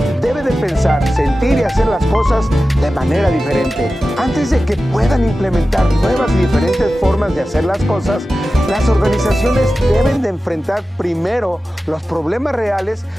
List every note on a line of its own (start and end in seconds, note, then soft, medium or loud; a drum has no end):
0.00 0.24 F#2 medium
0.00 0.10 B2 medium
0.00 0.10 F#3 medium
0.00 0.10 A3 medium
0.00 0.10 D4 medium
0.00 0.10 F#4 medium
0.00 0.10 B4 medium
0.00 0.21 D5 medium
0.25 0.38 E2 medium
0.25 0.43 E3 medium
0.25 0.43 B3 medium
0.25 0.43 D4 medium
0.25 0.43 G#4 medium
0.25 0.43 B4 medium
0.40 muted upright bass stroke soft
0.50 0.74 D2 medium
0.50 0.60 E3 medium
0.50 0.60 B3 medium
0.50 0.61 D4 medium
0.50 0.61 G#4 medium
0.50 0.60 B4 medium
0.71 0.99 C2 medium
0.71 0.93 E3 medium
0.71 0.73 D#5 medium
0.71 0.88 E5 medium
0.75 0.93 G3 medium
0.75 0.93 C4 medium
0.75 0.93 E4 medium
0.75 0.93 A4 medium
0.89 1.00 F5 loud
1.01 1.25 B1 medium
1.01 1.11 E3 medium
1.01 1.11 G3 medium
1.01 1.11 C4 medium
1.01 1.11 E4 medium
1.01 1.11 A4 medium
1.01 1.15 G5 medium
1.16 1.26 A5 loud
1.25 1.50 A1 medium
1.25 1.43 E3 medium
1.25 1.43 G3 medium
1.25 1.43 C4 medium
1.25 1.43 E4 medium
1.25 1.44 A4 medium
1.25 1.40 G5 medium
1.42 1.51 B4 medium
1.50 1.74 G1 medium
1.50 1.60 E3 medium
1.50 1.60 G3 medium
1.50 1.60 C4 medium
1.50 1.61 E4 medium
1.50 1.61 A4 loud
1.50 1.65 E5 medium
1.66 1.76 G5 loud
1.75 1.88 E1 medium
1.75 1.93 E3 medium
1.75 1.94 G3 medium
1.75 1.94 C4 medium
1.75 1.94 E4 medium
1.75 1.94 A4 medium
1.75 2.13 A5 medium
1.89 muted upright bass stroke soft
2.00 2.25 B1 medium
2.00 2.11 E3 medium
2.00 2.11 G3 medium
2.00 2.11 C4 medium
2.00 2.11 E4 medium
2.00 2.11 A4 medium
2.15 2.25 C6 loud
2.25 2.50 A1 medium
2.25 2.44 E3 medium
2.25 2.44 G3 medium
2.25 2.44 C#4 medium
2.25 2.44 E4 medium
2.25 2.44 A4 medium
2.25 2.49 C#6 loud
2.50 2.74 C#2 medium
2.50 2.61 E3 medium
2.50 2.61 G3 medium
2.50 2.61 C#4 medium
2.50 2.61 E4 medium
2.50 2.62 A4 medium
2.75 3.00 D2 medium
2.75 2.94 D3 medium
2.75 2.94 F3 medium
2.75 2.94 A3 medium
2.75 2.94 C4 medium
2.75 2.95 D4 medium
2.75 2.94 F4 medium
2.75 2.94 A4 medium
3.00 3.25 E2 medium
3.00 3.11 D3 medium
3.00 3.11 F3 medium
3.00 3.11 A3 medium
3.00 3.11 C4 medium
3.00 3.11 D4 medium
3.00 3.12 F4 medium
3.00 3.12 A4 medium
3.14 3.27 C4 soft
3.14 3.26 D4 soft
3.14 3.26 E4 medium
3.14 3.26 A4 medium
3.26 3.51 B2 medium
3.26 3.45 D3 medium
3.26 3.45 F3 medium
3.26 3.45 A3 medium
3.26 3.45 C4 medium
3.26 3.45 D4 medium
3.26 3.40 F4 medium
3.26 3.45 F4 medium
3.26 3.45 A4 medium
3.39 3.50 A4 medium
3.50 3.65 A2 medium
3.50 3.62 D3 medium
3.50 3.62 F3 medium
3.50 3.62 A3 medium
3.50 3.62 C4 medium
3.50 3.63 D4 medium
3.50 3.62 F4 medium
3.50 3.63 A4 medium
3.50 3.64 C5 medium
3.64 3.75 E5 medium
3.64 muted upright bass stroke soft
3.76 3.90 G2 medium
3.76 3.95 D3 medium
3.76 3.96 F3 medium
3.76 3.96 B3 medium
3.76 3.96 D4 medium
3.76 3.96 G4 medium
3.76 3.89 F5 medium
3.90 4.01 E5 medium
3.90 muted upright bass stroke soft
4.01 4.26 F2 medium
4.01 4.13 D3 medium
4.01 4.13 F3 medium
4.01 4.13 B3 medium
4.01 4.13 D4 medium
4.01 4.13 G4 medium
4.01 4.16 D5 medium
4.16 4.26 B3 soft
4.16 4.26 D4 soft
4.16 4.26 G4 medium
4.16 4.52 B4 medium
4.27 4.50 E2 medium
4.27 4.45 D3 medium
4.27 4.45 F3 medium
4.27 4.45 B3 medium
4.27 4.45 D4 medium
4.27 4.45 G4 medium
4.51 4.76 D2 medium
4.51 4.62 D3 medium
4.51 4.62 F3 medium
4.51 4.62 B3 medium
4.51 4.62 D4 medium
4.51 4.62 G4 medium
4.77 5.01 C2 medium
4.77 4.95 C3 medium
4.77 4.95 G3 medium
4.77 4.96 B3 medium
4.77 4.96 E4 medium
4.77 4.96 G4 medium
5.02 5.26 G1 medium
5.02 5.13 C3 medium
5.02 5.13 G3 medium
5.02 5.13 B3 medium
5.02 5.13 E4 medium
5.02 5.13 G4 medium
5.16 5.26 B3 soft
5.16 5.27 E4 soft
5.16 5.27 G4 medium
5.27 5.52 B1 medium
5.27 5.45 C3 medium
5.27 5.45 G3 medium
5.27 5.45 B3 medium
5.27 5.46 E4 medium
5.27 5.46 G4 medium
5.52 5.77 E1 medium
5.52 5.63 C3 medium
5.52 5.63 G3 medium
5.52 5.63 B3 medium
5.52 5.63 E4 medium
5.52 5.63 G4 medium
5.77 6.02 G1 medium
5.77 5.96 D3 medium
5.77 5.96 F3 medium
5.77 5.96 A#3 medium
5.77 5.96 D4 medium
5.77 5.96 G4 medium
5.77 5.90 D5 medium
5.90 6.02 A#4 medium
6.03 6.16 A#1 medium
6.03 6.13 D3 medium
6.03 6.13 F3 medium
6.03 6.13 A#3 medium
6.03 6.13 D4 medium
6.03 6.17 G4 medium
6.03 6.13 G4 medium
6.16 6.28 A#3 soft
6.16 6.27 D4 medium
6.16 6.28 D4 soft
6.16 6.27 G4 medium
6.16 muted upright bass stroke soft
6.27 6.52 C2 medium
6.27 6.46 C3 medium
6.27 6.46 G3 medium
6.27 6.46 A#3 medium
6.27 6.42 E4 medium
6.27 6.47 E4 medium
6.27 6.47 G4 medium
6.43 6.53 G4 medium
6.52 6.77 E2 medium
6.52 6.63 C3 medium
6.52 6.63 G3 medium
6.52 6.63 A#3 medium
6.52 6.63 E4 medium
6.52 6.63 G4 medium
6.52 6.67 A#4 medium
6.67 7.01 B4 medium
6.78 6.91 F2 medium
6.78 6.96 F3 medium
6.78 6.96 C4 medium
6.78 6.96 E4 medium
6.78 6.97 A4 medium
6.93 muted upright bass stroke soft
7.03 7.28 D2 medium
7.03 7.14 F3 medium
7.03 7.14 C4 medium
7.03 7.14 E4 medium
7.03 7.14 A4 medium
7.17 7.27 C4 soft
7.17 7.27 E4 medium
7.17 7.27 A4 medium
7.27 7.53 E2 medium
7.27 7.46 F3 medium
7.27 7.46 C4 medium
7.27 7.46 E4 medium
7.27 7.47 A4 medium
7.54 7.78 F2 medium
7.54 7.64 F3 medium
7.54 7.64 C4 medium
7.54 7.65 E4 medium
7.54 7.65 A4 medium
7.79 8.03 G2 medium
7.79 7.97 D3 medium
7.79 7.97 F3 medium
7.79 7.98 B3 medium
7.79 7.98 D4 medium
7.79 7.98 G4 medium
8.04 8.28 F2 medium
8.04 8.15 D3 medium
8.04 8.15 F3 medium
8.04 8.15 B3 medium
8.04 8.15 D4 medium
8.04 8.15 G4 medium
8.18 8.29 B3 soft
8.18 8.29 D4 medium
8.18 8.29 G4 medium
8.29 8.53 E2 medium
8.29 8.47 D3 medium
8.29 8.47 F3 medium
8.29 8.48 B3 medium
8.29 8.48 D4 medium
8.29 8.48 G4 medium
8.29 8.43 B4 medium
8.43 8.54 C5 medium
8.54 8.67 D2 medium
8.54 8.65 D3 medium
8.54 8.65 F3 medium
8.54 8.65 B3 medium
8.54 8.65 D4 medium
8.54 8.65 G4 medium
8.54 8.68 D5 medium
8.68 8.79 E5 loud
8.79 9.03 C2 medium
8.79 8.97 C3 medium
8.79 8.97 G3 medium
8.79 8.98 B3 medium
8.79 8.98 E4 medium
8.79 8.98 G4 medium
8.79 8.93 D5 medium
8.94 9.05 G4 soft
9.04 9.28 B1 loud
9.04 9.15 C3 medium
9.04 9.15 G3 medium
9.04 9.15 B3 medium
9.04 9.15 E4 medium
9.04 9.15 G4 medium
9.04 9.18 B4 medium
9.19 9.29 B3 medium
9.19 9.29 E4 medium
9.19 9.29 G4 medium
9.19 9.29 D5 loud
9.29 9.54 A1 medium
9.29 9.47 C3 medium
9.29 9.47 G3 medium
9.29 9.48 B3 medium
9.29 9.48 E4 medium
9.29 9.48 G4 medium
9.29 9.44 E5 medium
9.46 9.55 D5 medium
9.54 9.79 G1 medium
9.54 9.65 C3 medium
9.54 9.65 G3 medium
9.54 9.65 B3 medium
9.54 9.65 E4 medium
9.54 9.65 G4 medium
9.54 9.69 C5 medium
9.69 9.80 A#4 medium
9.79 10.04 E1 medium
9.79 9.98 E3 medium
9.79 9.99 B3 medium
9.79 9.99 D4 medium
9.79 9.99 G#4 medium
9.79 9.93 B4 medium
9.79 9.99 B4 medium
9.94 10.05 C5 medium
10.05 10.18 A1 medium
10.05 10.15 E3 medium
10.05 10.15 B3 medium
10.05 10.15 D4 medium
10.05 10.16 G#4 loud
10.05 10.16 B4 loud
10.05 10.18 D5 medium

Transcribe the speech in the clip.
debe de pensar, sentir y hacer las cosas de manera diferente. Antes de que puedan implementar nuevas y diferentes formas de hacer las cosas, las organizaciones deben de enfrentar primero los problemas reales